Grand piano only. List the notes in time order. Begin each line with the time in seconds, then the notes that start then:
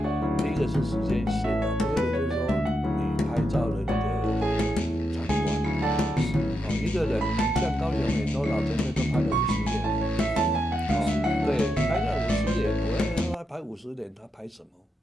0.04 F#4 C#5 D5 F#5
0.21 C#3 E3 F#3
0.91 E3 F#3 C#4
1.27 F#5
1.43 E3 A3 C#4 E5
1.62 C#5
1.79 A4
1.97 B4
2.13 C#5
2.31 D5
2.48 E5
2.65 F#5
2.83 C#3 E3 F#3
3.53 E3 F#3 C#4
3.88 F#4 C#5 D5 F#5
4.23 E3 A3 C#4
4.42 G#4 G#5
5.29 G#4 G#5
5.63 C#3 E3 F#3
5.82 A4 D5 F#5 A5
6.34 E3 F#3 C#4
7.03 E3 A3 C#4
7.21 B5
7.38 A5
7.56 F#5
7.90 E3 A3 C#4
8.43 E3 F#3 C#4
9.14 E3 F#3 C#4
9.32 C#6
9.49 B5
9.67 G#5
9.84 E3 A3 C#4 A5
10.02 C#5
10.20 E5
10.36 E3 A3 C#4 A5
10.55 G#5
10.72 F#5
10.89 F5
11.07 E5
11.23 E3 F#3 C#4 F#5
11.42 A4
11.60 C#5
11.77 E5
11.90 F5
11.95 F#5
12.12 E5
12.29 D5
12.47 C5
12.64 E3 A3 C#4 C#5